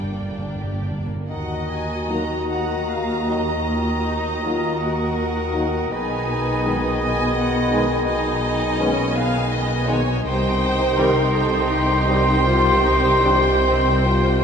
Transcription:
Already playing: G1 G2 G3 A#3 D4 D5 G5
0.03 G2
0.12 G2
0.18 G2 A#3
0.30 G2
0.38 G2 D4
0.47 G2
0.56 G2
0.63 G2 G4
0.73 G2
0.82 G2
0.87 G2 D4
0.99 G2
1.07 G2 A#3
1.16 G2
1.28 D#2 D#3 F#4 D#5 F#5 A#5
1.71 G#5
2.08 D#3 F#3 A#3 D#4 A#5
2.50 F#5 A#5
2.90 F5
3.26 D#3 F#3 A#3 D#4 D#5
3.67 F4
4.04 D#4
4.42 D#3 F#3 A#3 D#4 F4
4.80 F#4 A#4 F#5
5.54 D#3 F#3 A#3 D#4
5.92 B1 B2 D#3 D#4 G#4 B4 D#5 G#5 B5
6.65 D#3 G#3 B3 D#4
7.02 B3 D#5 G#5
7.38 F#5
7.71 D#3 G#3 B3 D#4 G#5
8.07 D#4 D#5 G#5
8.45 D#4
8.78 D#3 G#3 B3 C#4 D#4
9.15 B3 F5
9.51 D#5
9.87 D#3 G#3 B3 D#4 C#5
10.24 C2 C3 D#3 D#4 G4 C5 G5 C6
10.60 C5
10.97 D#3 G3 C4 G4 A#4
11.34 A4 G5
11.72 G4
12.09 D#3 G3 C4 G4 C5
12.47 F4
12.84 D#4
13.22 D#3 G3 C4 D4 G4
13.64 C4
14.05 F4

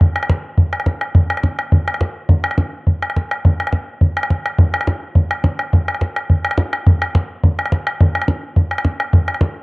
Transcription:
0.01 bodhran
0.16 bodhran
0.23 bodhran
0.29 bodhran
0.58 bodhran
0.73 bodhran
0.80 bodhran
0.86 bodhran
1.01 bodhran
1.15 bodhran
1.30 bodhran
1.37 bodhran
1.43 bodhran
1.59 bodhran
1.72 bodhran
1.88 bodhran
1.94 bodhran
2.01 bodhran
2.29 bodhran
2.44 bodhran
2.51 bodhran
2.58 bodhran
2.87 bodhran
3.02 bodhran
3.10 bodhran
3.16 bodhran
3.31 bodhran
3.45 bodhran
3.60 bodhran
3.67 bodhran
3.72 bodhran
4.01 bodhran
4.17 bodhran
4.23 bodhran
4.30 bodhran
4.46 bodhran
4.58 bodhran
4.74 bodhran
4.81 bodhran
4.87 bodhran
5.15 bodhran
5.31 bodhran
5.44 bodhran
5.59 bodhran
5.73 bodhran
5.88 bodhran
5.95 bodhran
6.01 bodhran
6.16 bodhran
6.30 bodhran
6.45 bodhran
6.51 bodhran
6.58 bodhran
6.73 bodhran
6.87 bodhran
7.02 bodhran
7.15 bodhran
7.43 bodhran
7.59 bodhran
7.66 bodhran
7.72 bodhran
7.87 bodhran
8.01 bodhran
8.15 bodhran
8.22 bodhran
8.28 bodhran
8.56 bodhran
8.71 bodhran
8.78 bodhran
8.85 bodhran
9.00 bodhran
9.13 bodhran
9.28 bodhran
9.34 bodhran
9.41 bodhran

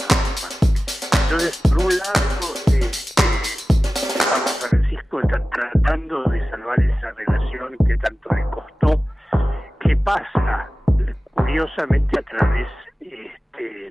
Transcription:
0.00 snare, tambourine
0.11 kick, snare, clap, closed hi-hat, tambourine
0.25 snare, closed hi-hat, tambourine
0.37 closed hi-hat, open hi-hat, tambourine
0.50 snare, closed hi-hat, tambourine
0.62 kick, closed hi-hat, tambourine
0.76 closed hi-hat, tambourine
0.87 snare, closed hi-hat, open hi-hat, tambourine
1.02 snare, closed hi-hat, tambourine
1.13 kick, snare, clap, closed hi-hat, tambourine
1.28 tambourine
1.39 snare, closed hi-hat, open hi-hat, tambourine
1.53 closed hi-hat, tambourine
1.65 kick, closed hi-hat, tambourine
1.79 snare, closed hi-hat, tambourine
1.91 closed hi-hat, open hi-hat, tambourine
2.04 closed hi-hat, tambourine
2.15 kick, snare, clap, closed hi-hat, tambourine
2.30 snare, closed hi-hat, tambourine
2.42 closed hi-hat, open hi-hat, tambourine
2.55 snare, closed hi-hat, tambourine
2.67 kick, closed hi-hat, tambourine
2.81 snare, closed hi-hat, tambourine
2.93 closed hi-hat, open hi-hat, tambourine
3.07 closed hi-hat, tambourine
3.18 kick, snare, clap, tambourine
3.33 closed hi-hat, tambourine
3.43 closed hi-hat, open hi-hat, tambourine
3.58 closed hi-hat, tambourine
3.70 kick, closed hi-hat, tambourine
3.84 snare, closed hi-hat, tambourine
3.96 snare, closed hi-hat, open hi-hat, tambourine
4.03 snare, closed hi-hat
4.09 snare, closed hi-hat, tambourine
4.15 snare, closed hi-hat
4.21 snare, clap, closed hi-hat, tambourine
4.35 snare, closed hi-hat, tambourine
4.46 snare, closed hi-hat, open hi-hat, tambourine
4.61 closed hi-hat, tambourine
4.72 kick
4.99 tambourine
5.13 tambourine
5.24 kick, clap
5.50 tambourine
5.64 tambourine
5.75 kick, tambourine
5.90 tambourine
6.01 tambourine
6.15 tambourine
6.26 kick, clap, tambourine
6.53 tambourine
6.67 tambourine
6.78 kick, tambourine
6.92 tambourine
7.04 tambourine
7.18 tambourine
7.29 kick, clap, tambourine
7.44 tambourine
7.55 tambourine
7.69 tambourine
7.80 kick, tambourine
7.95 tambourine
8.06 tambourine
8.20 tambourine
8.31 kick, clap, tambourine
8.46 tambourine
8.58 tambourine
8.72 tambourine
8.83 kick, tambourine
8.97 tambourine
9.09 tambourine
9.23 tambourine
9.34 kick, clap, tambourine
9.49 tambourine
9.60 tambourine
9.74 tambourine
9.85 kick, tambourine
10.00 tambourine
10.12 tambourine
10.26 tambourine
10.36 kick, clap, tambourine
10.51 tambourine
10.63 tambourine
10.77 tambourine
10.88 kick, tambourine
11.02 tambourine
11.14 tambourine
11.28 tambourine
11.39 kick, clap
11.54 tambourine
11.65 tambourine
11.79 tambourine
11.90 kick, tambourine
12.05 tambourine
12.17 tambourine
12.31 tambourine
12.41 kick, clap, tambourine
12.56 tambourine
12.68 tambourine
12.82 tambourine

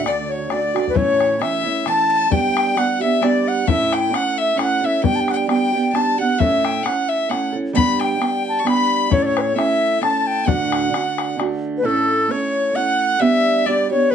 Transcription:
Already playing: D2
0.04 D3 A3 D4 F#4 D5, bodhran
0.29 C#5
0.49 D3 A3 D4 F#4 D5, bodhran
0.74 D3 A3 D4 F#4, bodhran
0.87 B4, bodhran
0.94 A2 E3 A3 C#4 E4 C#5, bodhran
1.20 bodhran
1.39 E3 A3 C#4 E4 E5, bodhran
1.63 A3 C#4 E4
1.86 E3 A3 C#4 E4 A5, bodhran
2.12 A5
2.30 G3 B3 D4 G4 G5, bodhran
2.57 bodhran
2.76 G3 B3 D4 G4 F#5, bodhran
3.00 B3 D4 G4 E5
3.21 G3 B3 D4 G4 D5, bodhran
3.47 F#5
3.66 A2 A3 C#4 E4 A4 E5, bodhran
3.92 G5, bodhran
4.11 A3 C#4 E4, bodhran
4.15 A4 F#5
4.38 E5
4.55 A3 C#4 E4 A4 F#5, bodhran
4.62 F#5
4.80 C#4 E4 A4 E5
4.86 E5
5.03 G3 B3 D4 G4 G5, bodhran
5.15 A5
5.20 G5
5.28 F#5, bodhran
5.33 G5
5.47 G3 B3 D4 G4 G5, bodhran
5.72 B3 D4 G4
5.93 G3 B3 D4 G4 A5, bodhran
6.18 B3 D4 G4 F#5
6.38 A2 A3 C#4 E4 A4 E5, bodhran
6.65 G5, bodhran
6.83 A3 C#4 E4 A4 F#5, bodhran
7.09 E5
7.29 A3 C#4 E4 A4 F#5, bodhran
7.52 C#4 E4 A4
7.73 G3 B3 D4 G4 B5, bodhran
7.78 B5
8.00 G5, bodhran
8.17 G3 B3 D4 G4
8.22 bodhran
8.49 A5
8.59 C#6
8.63 G3 B3 D4 G4 B5, bodhran
8.69 B5
9.10 A2 A3 C#4 E4 A4 C#5, bodhran
9.22 C#5 D5
9.37 B4 C#5, bodhran
9.55 A3 C#4 E4 A4 E5, bodhran
10.01 A3 C#4 E4 A4 A5, bodhran
10.27 G5
10.46 D2 A2 D3 A3 D4 F#4 F#5, bodhran
10.72 bodhran
10.91 D3 A3 D4 F#4, bodhran
11.18 bodhran
11.37 D3 A3 D4 F#4, bodhran
11.77 B4
11.83 A2 A3 C#4 E4 A4
12.30 A3 C#4 E4 A4 C#5
12.73 A3 C#4 E4 F#5
12.77 A4
13.19 G3 B3 D4 G4 E5
13.65 G3 B3 D4 G4 D5
13.90 B3 D4 G4 C#5
14.10 G3 B4

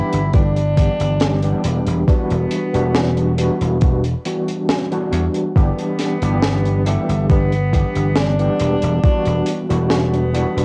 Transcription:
Already playing: E3 G3 B3 D4 E4 G4
0.13 G1, closed hi-hat
0.33 E3 G3 B3 D4 G4, kick, closed hi-hat
0.56 closed hi-hat
0.77 E3 G3 B3 D4 G4, kick, closed hi-hat
1.00 G1, closed hi-hat
1.20 snare, closed hi-hat
1.43 E3 G3 B3 D4 G4, closed hi-hat
1.64 E1, closed hi-hat
1.87 E1, closed hi-hat
2.07 E3 G3 B3 D4 F#4, muted slap bass stroke, kick, closed hi-hat
2.30 E1, closed hi-hat
2.51 closed hi-hat
2.73 E1 E3 G3 B3 D4 F#4, closed hi-hat
2.95 snare, closed hi-hat
3.17 closed hi-hat
3.38 E3 G3 B3 D4 F#4, closed hi-hat
3.61 E1, closed hi-hat
3.81 E3 G3 B3 D4 F#4, kick, closed hi-hat
4.04 closed hi-hat
4.25 E3 G3 B3 D4 F#4, closed hi-hat
4.48 closed hi-hat
4.69 snare, closed hi-hat
4.91 E3 G3 B3 D4 F#4, closed hi-hat
5.12 E2, closed hi-hat
5.34 closed hi-hat
5.55 G1 E3 G3 B3 D4 G4, kick, closed hi-hat
5.78 closed hi-hat
5.99 snare, closed hi-hat
6.22 G1 E3 G3 B3 D4 G4, closed hi-hat
6.42 snare, closed hi-hat
6.65 closed hi-hat
6.86 E3 G3 A3 B3 D4 G4, closed hi-hat
7.09 G1, closed hi-hat
7.29 E3 G3 B3 D4 G4, kick, closed hi-hat
7.52 closed hi-hat
7.73 E3 G3 B3 D4 G4, kick, closed hi-hat
7.95 G1, closed hi-hat
8.16 D4, snare, closed hi-hat
8.39 E3 G3 B3 D4 G4, closed hi-hat
8.60 E1, closed hi-hat
8.82 E1, closed hi-hat
9.03 E3 G3 B3 D4 F#4, muted slap bass stroke, kick, closed hi-hat
9.25 E1, closed hi-hat
9.46 closed hi-hat
9.69 E1 E3 G3 B3 D4 F#4, closed hi-hat
9.90 B3, snare, closed hi-hat
10.14 closed hi-hat
10.33 E3 G3 B3 D4 F#4, closed hi-hat
10.57 E1, closed hi-hat

